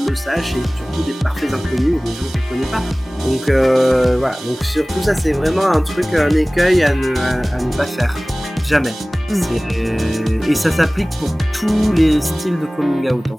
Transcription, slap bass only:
0.08 D#2
0.36 A#1
0.51 A#1
0.92 D#2
1.49 G2
1.64 D#2
1.92 A#1
2.21 D#2
2.63 A#1
2.78 A#1
3.19 D#2
3.91 A#1
4.19 C3
4.61 F2
4.89 D#2
5.04 F1
5.46 F2
6.02 G#2
6.17 F2
6.46 F1
6.74 F2
7.16 D#2
7.30 F1
7.72 F2
8.29 F1
8.43 muted slap bass stroke
8.57 D3
8.72 D#2
9.14 D#2
9.42 A#1
9.57 A#1
9.98 D#2
10.55 G2
10.70 D#2
10.98 A#1
11.26 D#2
11.68 A#1
11.83 A#1
12.25 D#2

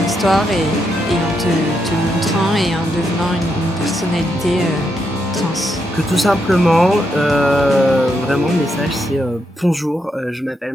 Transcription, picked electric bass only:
Already playing: D1
0.15 D1
0.34 D1
0.53 D1
0.72 D1
1.11 A#1
1.49 A#1
1.68 A#1
1.88 A1
2.07 A1
2.26 A1
2.65 D1
2.83 D1
3.02 D1
3.22 D1
3.42 D1
3.60 A1
3.81 D1
3.99 D1
4.19 C2
4.39 C2
4.58 A#1
4.96 C2
5.16 C2
5.36 C2
5.54 C2
5.74 D1
5.93 D1
6.12 D1
6.33 D1
6.52 D1
6.71 A1
6.92 D1
7.10 A1
7.30 A#1
7.50 A#1
7.69 G2
8.08 A#1
8.28 A#2
8.47 A#1
8.67 A#1
8.86 D1

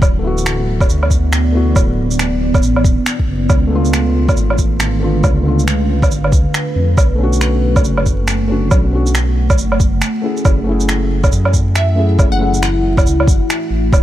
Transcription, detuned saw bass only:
0.02 D1
0.90 D2
1.76 D1
2.63 A1
2.84 D1
3.28 F#1
3.50 C#2
4.38 G#1
5.24 C#2
6.11 G#1
6.32 C#2
6.76 F2
6.98 B1
7.85 F#1
8.72 B1
9.58 F#1
9.80 F#1
10.45 F#1
11.32 F#2
12.19 F#1
13.06 C#2
13.27 F#1
13.71 A1
13.93 D1

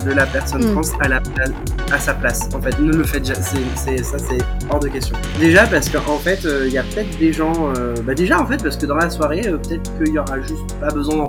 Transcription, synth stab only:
0.10 F#4 C#5 F#5
1.04 F#4 C#5 F#5
1.78 F#4 C#5 F#5
2.72 F#4 C#5 F#5
3.46 F#4 C#5 F#5
4.40 F#4 C#5 F#5
5.14 F#4 C#5 F#5

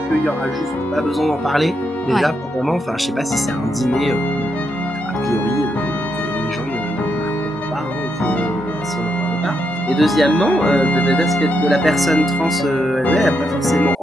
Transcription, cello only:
Already playing: A#4
0.11 F4
0.75 F#4
3.00 C#3
3.32 F3
3.47 D#3
3.79 C#3
3.93 F3
4.55 D#3
4.70 F3
5.01 F#3
5.16 G#3
5.77 D#3
6.68 F3
6.99 D#3
7.61 D#3
7.76 C3
7.91 D#3
8.21 F#3
8.37 F3
8.67 D#3
8.82 F3
9.43 D#3
9.57 F3
9.88 F#3
10.02 G#3
10.62 F3
11.52 F#3
11.82 F3
12.44 F3
12.59 C#3
13.06 F3
13.21 D#3
13.51 C#3
13.67 F3

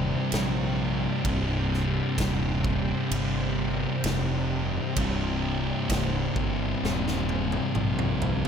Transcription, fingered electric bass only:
Already playing: D#1
0.32 A#1
1.25 C1
2.18 D#1
3.11 G1
4.04 F1
4.97 C1
5.89 C1
6.36 G1
6.83 D#1
7.76 A#1

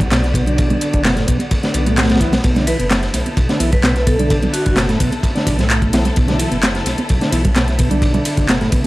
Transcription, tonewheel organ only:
0.11 B2
0.35 B2
0.47 D3
0.70 D3
1.04 B2
1.17 A2
1.27 B2
1.63 D3
1.86 A2
2.21 E3
2.44 B2
2.56 D3
2.67 E3
2.79 B2
3.49 D3
3.60 E3
3.84 B2
4.07 B2
4.19 D3
4.43 D3
4.76 B2
4.89 A2
5.00 B2
5.35 D3
5.58 A2
5.93 E3
6.16 B2
6.28 D3
6.39 E3
6.51 B2
7.21 D3
7.32 E3
7.55 B2
7.78 B2
7.91 D3
8.14 D3
8.49 B2
8.61 A2
8.72 B2

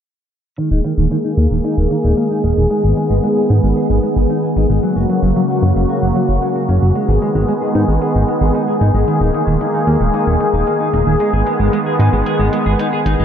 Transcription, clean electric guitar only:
0.58 D#3
0.71 D#4
0.85 D#3
0.98 D#3
1.11 D#3
1.24 D#4
1.38 A#3
1.51 D#3
1.64 D#4
1.78 D#3
1.91 D#3
2.04 D#4
2.17 A#3
2.31 D#4
2.44 A#3
2.57 D#3
2.70 G#3
2.84 G#4
2.97 G#3
3.10 G#3
3.24 G#3
3.37 G#4
3.50 D#4
3.64 G#3
3.77 G#4
3.90 G#3
4.03 G#3
4.17 G#4
4.30 D#4
4.43 G#4
4.57 D#4
4.70 G#3
4.83 F#3
4.96 F#4
5.10 F#3
5.23 F#3
5.36 F#3
5.50 F#4
5.63 C#4
5.76 F#3
5.90 F#4
6.03 F#3
6.16 F#3
6.29 F#4
6.42 C#4
6.56 F#4
6.69 C#4
6.82 F#3
6.95 G#3
7.09 G#4
7.22 G#3
7.35 G#3
7.49 G#3
7.62 G#4
7.75 D#4
7.88 G#3
8.02 G#4
8.15 G#3
8.28 G#3
8.42 G#4
8.55 D#4
8.68 G#4
8.81 D#4
8.94 G#3
9.08 D#3
9.21 D#4
9.34 D#3
9.47 D#3
9.61 D#3
9.74 D#4
9.87 A#3
10.00 D#3
10.14 D#4
10.27 D#3
10.40 D#3
10.54 D#4
10.67 A#3
10.80 D#4
10.93 A#3
11.07 D#3
11.20 G#3
11.33 G#4
11.47 G#3
11.60 G#3
11.73 G#3
11.86 G#4
12.00 D#4
12.13 G#3
12.26 G#4
12.40 G#3
12.53 G#3
12.66 G#4
12.79 D#4
12.93 G#4
13.06 D#4
13.20 G#3

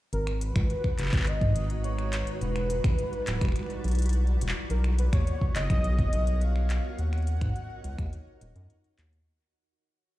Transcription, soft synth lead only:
0.13 A#4
0.41 B4
1.27 D#5
1.84 C#5
2.41 B4
4.70 A#4
4.99 B4
5.13 C#5
5.56 D#5
6.41 F5
6.99 F#5

